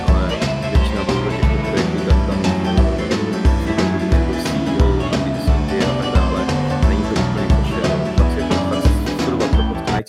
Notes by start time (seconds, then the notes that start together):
0.06 A1 A2 E3 G3 C#4 E4 C#5 E5 A5, kick, ride
0.27 A1 G3 C#4 E4 C5 C#5 E5 A5, ride
0.41 C#2 E3 G3 C#4 E4 C5 C#5 E5 A5, snare, ride
0.61 C#2 G3 C#4 E4 C5 C#5 E5 A5, ride
0.74 A1 A2 E3 G3 C#4 E4 G4 C5 C#5 E5 A5, kick, ride
0.95 A1 G3 C#4 E4 G4 C5 C#5 E5 A5, ride
1.09 B1 E3 G3 C#4 G4 C5 C#5 E5 A5, snare, ride
1.13 E4
1.29 B1 G3 C#4 E4 A4 C#5 E5 A5, ride
1.42 C#2 A2 E3 G3 C#4 E4 A4 C#5 E5 A5, kick, ride
1.63 C#2 A2 E3 G3 C#4 E4 A4 C#5 E5 A5, ride
1.75 E2 A2 E3 F#3 G3 C#4 E4 G4 C#5 E5 A5, snare, ride
1.97 E2 A2 F#3 G3 C#4 E4 C#5 E5 A5, ride
2.09 G2 A2 E3 G3 C#4 E4 C#5 E5 A5, kick, ride
2.29 G2 A2 G3 C#4 E4 C#5 E5 A5, ride
2.41 F#2 A2 E3 F#3 G3 C#4 E4 C#5 E5 A5, snare, ride
2.63 F#2 A2 F#3 G3 C#4 E4 C#5 E5 G5 A5, ride
2.76 E2 A2 E3 G3 C#4 E4 C#5 E5 A5, kick, ride
2.97 E2 A2 E3 G3 C#4 E4 C5 C#5 E5 B5, ride
3.10 G#2 A2 E3 F#3 G3 C#4 E4 A4 C#5 E5 A5, snare, ride
3.31 G#2 A2 F#3 G3 C#4 E4 G4 C#5 E5 A5, ride
3.44 G2 A2 E3 G3 C#4 E4 C#5 E5 A5, kick, ride
3.65 G2 A2 G3 C#4 E4 C#5 E5 A5, ride
3.77 F#2 A2 E3 F#3 G3 C#4 C#5 E5 A5, snare, ride
3.82 E4
3.98 F#2 A2 F#3 C#4 E4 C#5 E5 A5, ride
4.03 G3
4.12 E2 B2 E3 G#3 E4 B4 E5 G#5, kick, ride
4.16 D4
4.32 E2 B2 E3 G#3 D4 E4 B4 E5 G#5, ride
4.45 D2 E2 C#3 E3 G#3 D4 E4 B4 E5 G#5, snare, ride
4.65 D2 E2 C#3 E3 G#3 D4 E4 B4 E5 G#5, ride
4.79 B1 E2 B2 D3 E3 G#3 D4 E4 B4 E5 B5, kick, ride
4.99 B1 E2 D3 E3 G#3 D4 E4 B4 C#5 E5 G#5, ride
5.13 C#2 E2 C#3 E3 G#3 D4 E4 B4 E5 G#5, snare, ride
5.34 C#2 E2 C#3 E3 G#3 D4 E4 B4 E5 G#5, ride
5.46 D2 D3 A3 C4 F#4 D5 F#5 A5, kick, ride
5.68 D2 D3 A3 C4 F#4 D5 F#5 A5, ride
5.80 C2 D3 A3 B3 C4 F#4 D5 F#5 A5, snare, ride
6.01 C2 D3 A3 B3 C4 F#4 D5 F#5 A5, ride
6.15 A1 D3 A3 C4 F#4 C5 D5 F#5 A5, kick, ride
6.36 A1 D3 A3 C4 F#4 D5 F#5 A5, ride
6.48 G1 D3 A3 B3 C4 F#4 D5 F#5 A5, snare, ride
6.69 G1 D3 A3 B3 C4 F#4 D5 F#5 A5, ride
6.82 A1 A2 E3 G3 C#4 E4 C#5 E5 A5, kick, ride
7.03 A1 A2 E3 G3 C#4 E4 C#5 E5 A5, ride
7.15 B1 A2 E3 F#3 G3 C#4 E4 C#5 E5 A5, snare, ride
7.36 B1 A2 F#3 G3 C#4 E4 C#5 E5 A5, ride
7.49 C#2 A2 E3 G3 C#4 C#5 E5 A5, kick, ride
7.54 E4
7.71 C#2 A2 G3 C#4 E4 C#5 E5 A5, ride
7.84 D2 A2 E3 F#3 G3 C#4 E4 C#5 E5 A5, snare, ride
8.04 D2 A2 F#3 C#4 E4 C#5 E5 A5, ride
8.08 G3
8.17 E2 B2 E3 G#3 D4 E4 B4 E5 G#5, kick, ride
8.38 E2 B2 E3 G#3 D4 E4 B4 E5 G#5, ride
8.50 E2 F#2 C#3 E3 G#3 D4 B4 D5 E5 G#5, snare, ride
8.55 E4
8.71 E2 F#2 C#3 E3 G#3 D4 E4 B4 D5 E5 G#5, ride
8.84 E2 G#2 B2 D3 E3 G#3 D4 E4 B4 E5 G#5, kick, snare
9.05 E2 G#2 D3 E3 G#3 D4 E4 B4 E5 G#5, snare
9.19 E2 C#3 E3 G#3 D4 E4 B4 E5 G#5, snare
9.39 E2 C#3 E3 G#3 D4 E4 B4 E5 G#5, snare
9.51 A1 A2 E3 G3 C#4 E4 C#5 E5 G5 A5, kick, closed hi-hat
9.72 A1 A2 E3 C#4 E4 C#5 E5 A5
9.76 G3
9.85 B1 A2 E3 F#3 G3 C#4 E4 C#5 E5 F#5 A5, snare, closed hi-hat